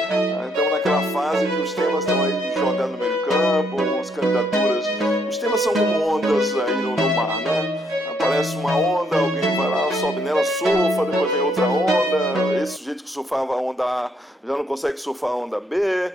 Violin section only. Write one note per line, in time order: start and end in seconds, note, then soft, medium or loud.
0.11 0.22 D#5 medium
0.55 0.69 C#5 medium
0.86 1.00 E5 medium
1.33 1.44 C#5 medium
1.47 1.61 B4 medium
1.77 1.92 B4 medium
2.08 2.22 D#5 loud
2.38 2.53 D#5 medium
2.56 2.67 C#5 medium
3.00 3.14 B4 medium
3.30 3.45 D#5 medium
3.78 3.89 C#5 medium
4.22 4.36 B4 medium
4.53 4.67 D#5 loud
4.83 4.98 D#5 medium
5.00 5.12 C#5 medium
5.44 5.59 B4 medium
5.75 5.89 D#5 medium
6.23 6.34 C#5 medium
6.36 6.51 B4 medium
6.67 6.81 B4 medium
6.97 7.12 E5 loud
7.28 7.42 E5 medium
7.45 7.56 D#5 medium
7.89 8.04 C#5 medium
8.20 8.34 E5 medium
8.68 8.79 D#5 medium
9.12 9.26 C#5 medium
9.42 9.57 E5 loud
9.73 9.87 E5 medium
9.90 10.01 D#5 medium
10.34 10.49 C#5 medium
10.65 10.79 E5 medium
11.12 11.24 C#5 medium
11.26 11.40 B4 medium
11.57 11.71 B4 medium
11.87 12.02 D#5 loud
12.18 12.32 D#5 medium
12.35 12.46 C#5 medium